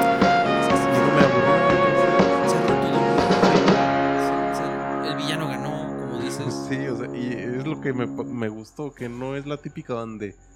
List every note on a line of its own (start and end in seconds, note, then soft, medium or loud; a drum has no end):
0.00 0.31 C#2 loud
0.00 1.70 F3 medium
0.00 0.45 A#3 medium
0.00 0.16 C#4 medium
0.00 0.20 C#4 soft
0.00 0.21 C#4 medium
0.00 0.17 F4 medium
0.00 0.21 F4 soft
0.00 0.17 F#4 medium
0.00 0.17 A#4 medium
0.00 0.21 A#4 medium
0.00 0.21 F5 loud
0.21 0.46 F#3 medium
0.21 0.41 C#4 medium
0.21 0.71 C#4 medium
0.21 0.46 C#4 medium
0.21 0.41 F4 medium
0.21 0.45 F4 medium
0.21 0.41 F#4 medium
0.21 0.44 A#4 medium
0.21 0.41 C5 loud
0.21 0.45 F5 loud
0.21 kick loud
0.21 snare loud
0.21 hi-hat pedal medium
0.21 ride medium
0.45 0.66 C#2 loud
0.45 0.95 A#3 medium
0.45 0.66 C#4 medium
0.45 0.69 C#4 soft
0.45 0.66 F4 medium
0.45 0.70 F4 medium
0.45 0.66 F#4 medium
0.45 0.66 G#4 medium
0.45 0.70 A#4 medium
0.45 0.72 D#5 loud
0.45 open hi-hat medium
0.70 0.91 C#2 loud
0.70 0.95 C#3 loud
0.70 0.95 F#3 loud
0.70 0.96 C#4 loud
0.70 0.91 C#4 loud
0.70 1.20 C#4 medium
0.70 0.91 F4 loud
0.70 0.95 F4 loud
0.70 0.91 F#4 loud
0.70 0.93 A#4 loud
0.70 3.18 C#5 loud
0.70 0.91 C#5 loud
0.70 kick loud
0.70 hi-hat pedal medium
0.70 ride medium
0.94 1.16 C#2 loud
0.94 1.44 A#3 medium
0.94 1.15 C#4 medium
0.94 1.19 C#4 medium
0.94 1.20 F4 medium
0.94 1.15 F4 medium
0.94 1.16 F#4 medium
0.94 1.20 A#4 medium
0.94 1.16 A#4 medium
0.94 open hi-hat medium
1.19 1.41 G#1 medium
1.19 1.45 F#3 medium
1.19 1.45 C#4 medium
1.19 2.20 C#4 medium
1.19 1.41 C#4 medium
1.19 1.45 F4 medium
1.19 1.41 F4 medium
1.19 1.41 F#4 medium
1.19 1.44 A#4 medium
1.19 1.41 C#5 medium
1.19 kick loud
1.19 snare loud
1.19 hi-hat pedal medium
1.19 ride medium
1.44 1.65 C2 loud
1.44 1.94 A#3 medium
1.44 1.65 C#4 loud
1.44 1.69 C#4 medium
1.44 1.69 F4 medium
1.44 1.65 F4 medium
1.44 1.65 F#4 medium
1.44 1.70 A#4 medium
1.44 1.65 A#4 loud
1.44 open hi-hat medium
1.69 2.29 C#2 loud
1.69 1.94 C#3 loud
1.69 5.20 F3 medium
1.69 1.95 F#3 loud
1.69 1.95 C#4 loud
1.69 1.90 C#4 loud
1.69 1.94 F4 loud
1.69 1.90 F4 loud
1.69 1.90 F#4 loud
1.69 1.93 A#4 loud
1.69 1.90 C#5 loud
1.69 kick loud
1.69 hi-hat pedal medium
1.69 ride medium
1.94 2.44 A#3 medium
1.94 2.14 C#4 loud
1.94 2.18 C#4 medium
1.94 2.14 F4 medium
1.94 2.19 F4 medium
1.94 2.14 F#4 medium
1.94 2.19 A#4 medium
1.94 2.15 C5 loud
1.94 open hi-hat medium
2.19 2.44 F#3 medium
2.19 2.44 C#4 medium
2.19 2.39 C#4 loud
2.19 2.69 C#4 medium
2.19 2.39 F4 medium
2.19 2.43 F4 medium
2.19 2.39 F#4 medium
2.19 2.40 A#4 loud
2.19 2.42 A#4 medium
2.19 kick loud
2.19 snare loud
2.19 hi-hat pedal medium
2.19 ride medium
2.43 2.64 C#2 medium
2.43 2.93 A#3 medium
2.43 2.64 C#4 medium
2.43 2.68 C#4 medium
2.43 2.64 F4 medium
2.43 2.68 F4 medium
2.43 2.64 F#4 medium
2.43 2.68 A#4 medium
2.43 2.64 A#4 medium
2.43 open hi-hat medium
2.68 2.89 C#2 medium
2.68 2.93 C#3 loud
2.68 2.94 F#3 loud
2.68 2.89 C#4 loud
2.68 3.19 C#4 medium
2.68 2.94 C#4 loud
2.68 2.89 F4 loud
2.68 2.93 F4 loud
2.68 2.89 F#4 loud
2.68 2.89 G#4 loud
2.68 2.91 A#4 loud
2.68 kick loud
2.68 hi-hat pedal medium
2.68 ride medium
2.92 3.14 C#2 loud
2.92 3.43 A#3 medium
2.92 3.13 C#4 medium
2.92 3.18 C#4 medium
2.92 3.18 F4 medium
2.92 3.14 F4 medium
2.92 3.14 F#4 medium
2.92 3.18 A#4 medium
2.92 3.13 A#4 loud
2.92 open hi-hat loud
3.18 3.38 G#1 loud
3.18 3.43 F#3 medium
3.18 3.38 C#4 medium
3.18 3.43 C#4 medium
3.18 3.71 C#4 medium
3.18 3.38 F4 medium
3.18 3.43 F4 medium
3.18 3.38 F#4 medium
3.18 3.38 A#4 loud
3.18 3.42 A#4 medium
3.18 kick loud
3.18 snare medium
3.30 snare medium
3.43 3.63 C2 medium
3.43 3.65 A#3 medium
3.43 3.63 C#4 medium
3.43 3.68 C#4 medium
3.43 3.63 F4 medium
3.43 3.68 F4 medium
3.43 3.63 F#4 medium
3.43 3.68 A#4 medium
3.43 3.63 A#4 loud
3.43 snare loud
3.55 snare loud
3.65 8.28 C#2 loud
3.65 8.29 C#3 loud
3.65 8.29 G#3 medium
3.65 8.31 G#3 loud
3.65 8.27 C#4 loud
3.65 snare loud
3.65 floor tom loud
3.65 ride bell loud
3.69 8.33 C#4 medium
3.69 8.36 C#4 medium
3.69 8.29 F4 medium
3.69 8.35 F4 medium
3.69 8.31 G#4 medium
3.69 8.37 G#4 loud
3.77 8.41 F4 medium